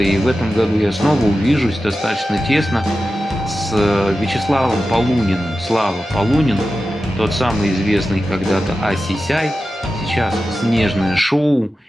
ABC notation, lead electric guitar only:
X:1
M:4/4
L:1/16
Q:1/4=64
K:Ablyd
V:1 name="Lead electric guitar"
z8 g8 | f2 g2 f2 f8 z2 | z6 c' b g f b g _g f e =g |]